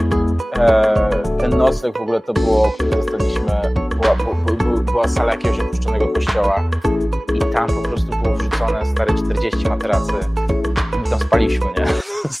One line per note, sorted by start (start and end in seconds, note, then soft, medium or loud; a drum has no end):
0.00 0.39 E2 loud
0.00 cross-stick loud
0.00 high bongo soft
0.00 low bongo medium
0.12 0.31 G#3 medium
0.12 0.31 B3 medium
0.12 0.31 E4 medium
0.12 0.21 G#4 loud
0.12 0.31 G#4 loud
0.12 kick loud
0.12 cross-stick medium
0.12 low conga medium
0.12 shaker medium
0.28 shaker soft
0.39 0.49 B4 medium
0.39 shaker soft
0.55 0.65 E1 medium
0.55 0.93 G#3 medium
0.55 0.93 B3 medium
0.55 0.93 E4 medium
0.55 0.93 G#4 medium
0.55 cross-stick loud
0.55 shaker medium
0.67 0.77 C#5 medium
0.67 kick loud
0.67 high bongo medium
0.67 shaker medium
0.83 cross-stick medium
0.83 shaker medium
0.95 1.17 F#1 medium
0.95 1.22 G#3 medium
0.95 1.22 B3 medium
0.95 1.22 E4 medium
0.95 1.22 G#4 medium
0.95 1.05 C#5 medium
0.95 kick loud
0.95 shaker medium
1.11 1.19 B4 medium
1.11 cross-stick medium
1.11 shaker medium
1.23 1.58 D1 loud
1.23 1.50 A3 medium
1.23 1.50 D4 medium
1.23 1.50 F#4 medium
1.23 1.50 A4 loud
1.23 low conga medium
1.23 shaker medium
1.39 1.47 D5 medium
1.39 shaker soft
1.51 1.71 A3 medium
1.51 1.71 D4 medium
1.51 1.71 F#4 medium
1.51 1.71 A4 medium
1.51 1.61 C#5 medium
1.51 kick medium
1.51 low bongo medium
1.51 low conga medium
1.51 shaker medium
1.67 1.77 D1 medium
1.67 cross-stick medium
1.67 shaker medium
1.96 2.03 B4 medium
2.08 2.17 A4 medium
2.35 2.70 B1 loud
2.35 2.55 B3 medium
2.35 2.55 D4 medium
2.35 2.55 F#4 medium
2.35 2.55 A4 loud
2.35 2.45 A4 loud
2.35 kick loud
2.35 cross-stick medium
2.35 crash loud
2.35 low conga medium
2.35 shaker medium
2.52 shaker soft
2.64 2.73 B4 medium
2.64 shaker soft
2.79 2.89 C#2 medium
2.79 3.17 B3 medium
2.79 3.17 D4 medium
2.79 3.17 F#4 medium
2.79 3.17 A4 medium
2.79 cross-stick loud
2.79 shaker medium
2.92 3.01 C#5 medium
2.92 kick loud
2.92 high bongo medium
2.92 shaker medium
3.07 cross-stick medium
3.07 shaker medium
3.20 3.42 B1 medium
3.20 3.46 B3 medium
3.20 3.46 D4 medium
3.20 3.46 F#4 medium
3.20 3.46 A4 medium
3.20 3.36 C#5 medium
3.20 kick medium
3.20 open hi-hat medium
3.20 shaker medium
3.35 3.43 B4 medium
3.35 cross-stick medium
3.35 shaker medium
3.48 3.82 B1 loud
3.48 kick loud
3.48 low conga medium
3.48 shaker medium
3.63 3.71 A4 medium
3.63 shaker soft
3.76 3.95 B3 medium
3.76 3.95 D4 medium
3.76 3.95 F#4 medium
3.76 3.95 A4 medium
3.76 3.86 C#5 medium
3.76 kick medium
3.76 low bongo medium
3.76 low conga medium
3.91 4.01 C#2 medium
3.91 cross-stick medium
3.91 shaker medium
4.04 4.26 B1 medium
4.04 clap medium
4.04 high bongo medium
4.04 shaker medium
4.19 4.32 B4 medium
4.19 low bongo medium
4.19 shaker medium
4.32 4.54 E2 loud
4.32 4.41 A4 medium
4.48 cross-stick loud
4.48 shaker medium
4.60 4.94 B1 loud
4.60 4.79 B3 medium
4.60 4.79 D4 medium
4.60 4.79 F#4 medium
4.60 4.70 A4 loud
4.60 4.80 A4 loud
4.60 kick loud
4.60 cross-stick medium
4.60 low conga medium
4.60 shaker medium
4.76 shaker soft
4.88 4.98 B4 medium
4.88 shaker medium
5.03 5.13 C#2 medium
5.03 5.41 B3 medium
5.03 5.41 D4 medium
5.03 5.42 F#4 medium
5.03 5.42 A4 medium
5.03 cross-stick loud
5.03 shaker medium
5.16 5.26 C#5 medium
5.16 kick loud
5.16 high bongo medium
5.16 shaker medium
5.31 cross-stick medium
5.31 shaker medium
5.44 5.66 B1 medium
5.44 5.70 B3 medium
5.44 5.71 D4 medium
5.44 5.71 F#4 medium
5.44 5.71 A4 medium
5.44 5.54 C#5 medium
5.44 kick loud
5.44 open hi-hat medium
5.44 shaker medium
5.59 5.68 B4 medium
5.59 cross-stick medium
5.59 shaker medium
5.72 6.06 B1 loud
5.72 low conga medium
5.72 shaker medium
5.88 5.96 A4 medium
5.88 shaker soft
6.00 6.19 B3 medium
6.00 6.20 D4 medium
6.00 6.20 F#4 medium
6.00 6.20 A4 medium
6.00 6.10 C#5 medium
6.00 low bongo medium
6.00 low conga medium
6.15 6.26 C#2 medium
6.15 cross-stick medium
6.15 shaker medium
6.28 6.50 B1 loud
6.28 kick medium
6.28 clap medium
6.28 high bongo medium
6.28 shaker medium
6.44 6.52 B4 medium
6.44 low bongo medium
6.44 shaker medium
6.57 6.78 E2 medium
6.57 6.66 A4 medium
6.72 cross-stick loud
6.72 shaker medium
6.84 7.18 A1 loud
6.84 7.03 A3 loud
6.84 7.04 C#4 medium
6.84 7.04 E4 medium
6.84 7.04 G#4 loud
6.84 6.94 A4 loud
6.84 kick loud
6.84 cross-stick medium
6.84 low conga medium
6.84 shaker medium
7.01 shaker soft
7.12 7.22 B4 medium
7.12 shaker medium
7.28 7.38 B1 medium
7.28 7.66 A3 medium
7.28 7.66 C#4 medium
7.28 7.66 E4 medium
7.28 7.66 G#4 medium
7.28 cross-stick loud
7.28 shaker medium
7.40 7.50 C#5 medium
7.40 kick loud
7.40 high bongo medium
7.40 shaker medium
7.56 cross-stick medium
7.56 shaker medium
7.68 7.90 A1 medium
7.68 7.95 A3 medium
7.68 7.95 C#4 medium
7.68 7.95 E4 medium
7.68 7.95 G#4 medium
7.68 7.84 C#5 medium
7.68 kick loud
7.68 open hi-hat medium
7.68 shaker medium
7.84 7.92 B4 medium
7.84 cross-stick medium
7.84 shaker medium
7.97 8.30 A1 loud
7.97 kick loud
7.97 low conga medium
7.97 shaker medium
8.12 8.20 A4 medium
8.12 shaker soft
8.25 8.44 A3 medium
8.25 8.44 C#4 medium
8.25 8.44 E4 medium
8.25 8.44 G#4 medium
8.25 8.34 C#5 medium
8.25 kick loud
8.25 low bongo medium
8.25 low conga medium
8.40 8.50 B1 loud
8.40 cross-stick medium
8.40 shaker medium
8.52 8.75 A1 medium
8.52 clap medium
8.52 high bongo medium
8.52 shaker medium
8.68 8.76 B4 medium
8.68 low bongo medium
8.68 shaker medium
8.81 9.03 C#2 loud
8.81 8.90 A4 medium
8.96 cross-stick loud
8.96 shaker medium
9.09 9.42 A1 loud
9.09 9.28 A3 medium
9.09 9.28 C#4 medium
9.09 9.28 E4 medium
9.09 9.28 G#4 loud
9.09 9.18 A4 loud
9.09 kick loud
9.09 cross-stick loud
9.09 low conga medium
9.09 shaker medium
9.25 shaker soft
9.36 9.46 B4 medium
9.36 shaker medium
9.52 9.62 B1 medium
9.52 9.90 A3 medium
9.52 9.90 C#4 medium
9.52 9.90 E4 medium
9.52 9.90 G#4 medium
9.52 cross-stick loud
9.52 shaker medium
9.64 9.74 C#5 medium
9.64 kick loud
9.64 high bongo medium
9.64 shaker medium
9.80 cross-stick medium
9.80 shaker medium
9.93 10.15 A1 loud
9.93 10.19 A3 medium
9.93 10.19 C#4 medium
9.93 10.19 E4 medium
9.93 10.19 G#4 medium
9.93 10.02 C#5 medium
9.93 kick loud
9.93 open hi-hat medium
9.93 shaker medium
10.08 10.16 B4 medium
10.08 cross-stick medium
10.08 shaker medium
10.21 10.55 A1 loud
10.21 low conga medium
10.21 shaker medium
10.36 10.44 A4 medium
10.36 shaker soft
10.48 10.68 A3 medium
10.48 10.68 C#4 medium
10.48 10.68 E4 medium
10.48 10.68 G#4 medium
10.48 10.59 C#5 medium
10.48 kick medium
10.48 low bongo medium
10.48 low conga medium
10.48 shaker medium
10.64 10.79 B1 loud
10.64 cross-stick medium
10.64 shaker medium
10.77 10.99 A1 loud
10.77 kick medium
10.77 clap medium
10.77 high bongo medium
10.77 shaker medium
10.92 11.00 B4 medium
10.92 low bongo medium
10.92 shaker medium
11.05 11.27 C#2 medium
11.05 11.14 A4 medium
11.05 open hi-hat medium
11.21 cross-stick loud
11.21 high bongo soft
11.21 shaker medium
11.33 11.67 B1 loud
11.33 11.52 B3 medium
11.33 11.52 D4 medium
11.33 11.52 F#4 medium
11.33 11.43 A4 loud
11.33 11.53 A4 loud
11.33 kick loud
11.33 cross-stick medium
11.33 low conga medium
11.33 shaker medium
11.49 shaker soft
11.61 11.71 B4 medium
11.61 shaker medium
11.76 11.86 C#2 medium
11.76 12.01 B3 medium
11.76 12.01 D4 medium
11.76 12.01 F#4 medium
11.76 12.01 A4 medium
11.76 cross-stick loud
11.76 shaker medium
11.89 11.99 C#5 medium
11.89 kick loud
11.89 high bongo medium
11.89 shaker medium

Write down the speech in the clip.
E, ten nocleg w ogóle to było, który dostaliśmy, była, była sala jakiegoś opuszczonego kościoła i tam po prostu było wrzucone stare 40 materacy i my tam spaliśmy, nie?